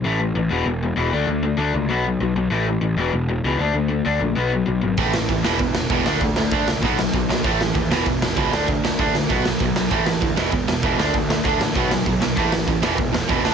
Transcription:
<<
  \new Staff \with { instrumentName = "Distorted electric guitar" } { \clef bass \time 4/4 \key e \mixolydian \tempo 4 = 195 r1 | r1 | r1 | r1 |
<a, e a>8 <a, e>8 <a, e>8 <e, b, e>8 <e, b,>8 <e, b,>8 <e, b, e>8 <d a d'>8 | <d a>8 <d a>8 <d a d'>8 <d a>8 <b, fis b>8 <b, fis>8 <b, fis>8 <b, fis>8 | <a, e a>8 <a, e>8 <a, e>8 <e, b, e>8 <e, b,>8 <e, b,>8 <e, b, e>8 <d a d'>8 | <d a>8 <d a>8 <d a d'>8 <d a>8 <b, fis b>8 <b, fis>8 <b, fis>8 <b, fis>8 |
<a, e a>8 <a, e>8 <a, e>8 <e, b, e>8 <e, b,>8 <e, b,>8 <e, b, e>8 <d a d'>8 | <d a>8 <d a>8 <d a d'>8 <d a>8 <b, fis b>8 <b, fis>8 <b, fis>8 <b, fis>8 | <a, e a>8 <a, e>8 <a, e>8 <e, b, e>8 <e, b,>8 <e, b,>8 <e, b, e>8 <d a d'>8 | }
  \new Staff \with { instrumentName = "Overdriven electric guitar" } { \clef bass \time 4/4 \key e \mixolydian <a, e a>8 <a, e>8 <a, e>8 <e, b, e>8 <e, b,>8 <e, b,>8 <e, b, e>8 <d a d'>8 | <d a>8 <d a>8 <d a d'>8 <d a>8 <b, fis b>8 <b, fis>8 <b, fis>8 <b, fis>8 | <a, e a>8 <a, e>8 <a, e>8 <e, b, e>8 <e, b,>8 <e, b,>8 <e, b, e>8 <d a d'>8 | <d a>8 <d a>8 <d a d'>8 <d a>8 <b, fis b>8 <b, fis>8 <b, fis>8 <b, fis>8 |
<a, e a>8 <a, e>8 <a, e>8 <e, b, e>8 <e, b,>8 <e, b,>8 <e, b, e>8 <d a d'>8 | <d a>8 <d a>8 <d a d'>8 <d a>8 <b, fis b>8 <b, fis>8 <b, fis>8 <b, fis>8 | <a, e a>8 <a, e>8 <a, e>8 <e, b, e>8 <e, b,>8 <e, b,>8 <e, b, e>8 <d a d'>8 | <d a>8 <d a>8 <d a d'>8 <d a>8 <b, fis b>8 <b, fis>8 <b, fis>8 <b, fis>8 |
<a, e a>8 <a, e>8 <a, e>8 <e, b, e>8 <e, b,>8 <e, b,>8 <e, b, e>8 <d a d'>8 | <d a>8 <d a>8 <d a d'>8 <d a>8 <b, fis b>8 <b, fis>8 <b, fis>8 <b, fis>8 | <a, e a>8 <a, e>8 <a, e>8 <e, b, e>8 <e, b,>8 <e, b,>8 <e, b, e>8 <d a d'>8 | }
  \new Staff \with { instrumentName = "Picked electric bass" } { \clef bass \time 4/4 \key e \mixolydian a,,4 a,,8 e,,8 e,,4 e,,8 d,8 | d,4 d,8 cis,8 b,,4 b,,8 b,,8 | a,,4 a,,8 e,,8 e,,4 cis,8 d,8 | d,4 d,8 bes,,8 b,,4 b,,8 gis,,8 |
a,,4 a,,8 e,,8 e,,4 e,,8 d,8 | d,4 d,8 cis,8 b,,4 b,,8 b,,8 | a,,4 dis,8 e,,8 e,,4 cis,8 d,8 | d,4 d,8 d,8 b,,4 b,,8 b,,8 |
a,,4 d,8 e,,8 e,,4 e,,8 d,8 | d,4 d,8 a,,8 b,,4 b,,8 b,,8 | a,,4 a,,8 e,,8 e,,4 e,,8 d,8 | }
  \new DrumStaff \with { instrumentName = "Drums" } \drummode { \time 4/4 r4 r4 r4 r4 | r4 r4 r4 r4 | r4 r4 r4 r4 | r4 r4 r4 r4 |
<hho bd>8 sn8 <hho bd>8 sn8 <hho bd>8 sn8 <hho bd>8 sn8 | <hho bd>8 sn8 <hho bd>8 sn8 <hho bd>8 sn8 <hho bd>8 sn8 | <hho bd>8 sn8 <hho bd>8 sn8 <hho bd>8 sn8 <hho bd>8 sn8 | <hho bd>8 sn8 <hho bd>8 sn8 <hho bd>8 sn8 <hho bd>8 sn8 |
<hho bd>8 sn8 <hho bd>8 sn8 <hho bd>8 sn8 <hho bd>8 sn8 | <hho bd>8 sn8 <hho bd>8 sn8 <hho bd>8 sn8 <hho bd>8 sn8 | <hho bd>8 sn8 <hho bd>8 sn8 <hho bd>8 sn8 <hho bd>8 sn8 | }
>>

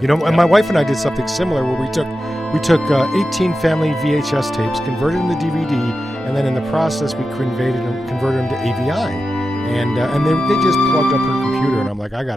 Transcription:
<<
  \new Staff \with { instrumentName = "Violin" } { \time 4/4 \key a \minor \tempo 4 = 62 e''4 a''4 c'''4. b''8 | a''4 g''8 f''8 e''8 d''4 r8 | g''4 b''4 d'''4. c'''8 | }
  \new Staff \with { instrumentName = "Violin" } { \time 4/4 \key a \minor c'8 e'4. e'8 d'8 e'4 | f'4 d'4 c'4 f'4 | e'4 d'4 e'8 f'8 g'4 | }
  \new Staff \with { instrumentName = "Viola" } { \time 4/4 \key a \minor a2 c'4 c'4 | d'8 c'8 b4 a4 c'4 | b4 b8 a8 g2 | }
  \new Staff \with { instrumentName = "Cello" } { \clef bass \time 4/4 \key a \minor a,1 | a,1 | g,2 c2 | }
>>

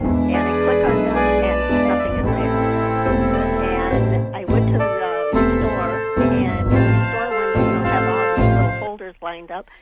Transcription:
<<
  \new Staff \with { instrumentName = "Bandoneon" } { \time 4/4 \key a \minor \tempo 4 = 108 << { r8 d''4 e''8 gis''8 a''8. f''16 e''8 | a'32 b'32 a'2~ a'8. r4 | r8 d''4 e''4 a''8 gis''8 e''8 | a''4 f''4 a''4 f''8 f''8 | } \\ { r8 <gis' b'>4. <b' d''>8 d''4. | <c' e'>16 <c' e'>2~ <c' e'>8. r4 | r8 a'4 <a' c''>2 r8 | <c'' f''>4 <a' c''>4 <c'' f''>2 | } >> }
  \new Staff \with { instrumentName = "Hollow-body jazz guitar" } { \time 4/4 \key a \minor c''16 r2. r8. | r4. c''8 e''4 c''4 | r1 | r1 | }
  \new Staff \with { instrumentName = "String section" } { \time 4/4 \key a \minor <gis d' e'>4. <gis d' e'>4. <gis d' e'>8 r8 | <a c' e'>4. <a c' e'>4. <a c' e'>8 r8 | <a c' e'>8 r4 <a c' e'>8 <a c' e'>8 r8 <a c' e'>8 r8 | <a c' f'>8 r4 <a c' f'>8 <a c' f'>8 r8 <a c' f'>8 r8 | }
  \new Staff \with { instrumentName = "Grand piano" } { \clef bass \time 4/4 \key a \minor <e, d e gis b e'>4. <b,, b, d gis b e'>4. <e, d e gis b e'>8 r32 fis,,32 g,,32 gis,,32 | <a,, a, c e a e'>4. <e,, e, c e a e'>4. <a,, a, c e a e'>8 r8 | <a,, a, c e a e'>8 r4 <e,, e, c e a e'>8 <a,, a, c e a e'>8 r8 <e,, e, c e a e'>8 r32 fis,,32 g,,32 gis,,32 | <a,, a, c f a f'>8 r4 <a,, a, c f a f'>8 <a,, a, c f a f'>8 r8 <a,, a, c f a f'>8 r8 | }
  \new Staff \with { instrumentName = "Upright bass" } { \clef bass \time 4/4 \key a \minor e,4~ e,16. r32 b,,4~ b,,16. r32 e,16. r16 fis,,32 g,,32 gis,,32 | a,,4~ a,,16. r32 e,,4~ e,,16. r32 a,,16. r8 r32 | a,,16. r4 r32 e,,16. r32 a,,16. r8 r32 e,,16. r16 fis,,32 g,,32 gis,,32 | a,,16. r4 r32 a,,16. r32 a,,16. r8 r32 a,,16. r8 r32 | }
>>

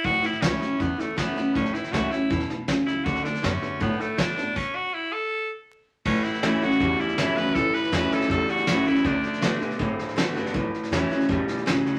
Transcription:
<<
  \new Staff \with { instrumentName = "Tenor saxophone" } { \time 4/4 \key a \mixolydian \tempo 4 = 160 fis'8 e'8 cis'4 b8 a8 b4 | cis'8 e'8 fis'8 e'4 r4 e'8 | fis'8 d'8 cis'4 b8 a8 d'4 | cis'8 fis'8 e'8 a'4 r4. |
cis'8 e'4 fis'4 e'4 b'8 | a'8 b'4 a'8 a'8 fis'4 e'8 | d'8 d'4 r2 r8 | r1 | }
  \new Staff \with { instrumentName = "Steel-string acoustic guitar" } { \time 4/4 \key a \mixolydian << { r4 <e a cis' e'>8 <cis' e'>8 r4 <e a cis' e'>8 <cis' e'>8 | r4 <e a cis' e'>8 <cis' e'>8 r2 | r4 <d a fis'>4 r4 <d a d' fis'>8 <d' fis'>8 | r1 |
r4 <e a cis' e'>8 <cis' e'>8 r4 <e a cis' e'>8 <cis' e'>8 | r4 <e a cis' e'>4 r4 <e a cis' e'>8 <cis' e'>8 | r4 <d a d' fis'>8 <d' fis'>8 r4 <d a d' fis'>8 <d' fis'>8 | r4 <e a cis' e'>8 <cis' e'>8 r2 | } \\ { a,2 e,2 | a,2 b,4 cis4 | d2 a,2 | r1 |
a,2 e,2 | a,2 e,2 | d2 a,2 | a,2 b,4 cis4 | } >> }
  \new Staff \with { instrumentName = "Clean electric guitar" } { \clef bass \time 4/4 \key a \mixolydian <a, e>8 <a, e>8 <a, fis>8 <a, fis>8 <a, e>8 <a, e>8 <a, fis>8 <a, fis>8 | <a, e>8 <a, e>8 <a, fis>8 <a, fis>8 <a, e>8 <a, e>8 <a, fis>8 <a, fis>8 | <d a>8 <d a>8 <d b>8 <d b>8 <d a>8 <d a>8 <d b>8 <d b>8 | r1 |
<a, e>4 <a, fis>8 <a, fis>8 <a, g>4 <a, fis>8 <a, fis>8 | <a, e>4 <a, fis>8 <a, fis>8 <a, g>4 <a, fis>8 <a, fis>8 | <d a>4 <d b>8 <d b>8 <d c'>4 <d b>8 <d b>8 | <a, e>4 <a, fis>8 <a, fis>8 <a, g>4 <a, fis>8 <a, fis>8 | }
  \new Staff \with { instrumentName = "Upright bass" } { \clef bass \time 4/4 \key a \mixolydian a,,8 r8 cis,8 r8 e,8 r8 fis,8 cis,8 | a,,8 r8 cis,8 r8 e,8 r4 cis,8 | d,8 r8 fis,8 r8 a,8 r8 b,8 g,,8 | r1 |
a,,8 r8 d,8 fis,8 e,8 r8 d,8 cis,8 | a,,8 r8 e,8 r8 e,8 r8 g,8 fis,8 | d,8 r8 g,8 b,8 a,8 r8 g,8 g,,8 | a,,8 r8 e,8 r8 e,8 r8 g,8 cis,8 | }
  \new DrumStaff \with { instrumentName = "Drums" } \drummode { \time 4/4 <bd sn>8 sn16 sn16 <hhp bd sn>8 sn8 <bd sn>8 sn8 <hhp bd sn>8 sn8 | <bd sn>16 sn16 sn16 sn16 <hhp bd sn>8 sn8 <bd sn>16 sn16 sn8 <hhp bd sn>8 sn8 | <bd sn>16 sn16 sn16 sn16 <hhp bd sn>8 sn8 <bd sn>8 sn8 <hhp bd sn>8 sn8 | <cymc bd>4 r4 r4 r4 |
<cymc bd sn>8 sn16 sn16 <hhp sn>8 sn16 sn16 <bd sn>8 sn16 sn16 <hhp sn>8 sn8 | <bd sn>8 sn16 sn16 <hhp sn>8 sn16 sn16 <bd sn>8 sn16 sn16 <hhp sn>8 sn16 sn16 | <bd sn>8 sn16 sn16 <hhp sn>8 sn16 sn16 <bd sn>8 sn16 sn16 <hhp sn>8 sn16 sn16 | <bd sn>8 sn16 sn16 <hhp sn>8 sn16 sn16 <bd sn>8 sn16 sn16 <hhp sn>8 sn16 sn16 | }
>>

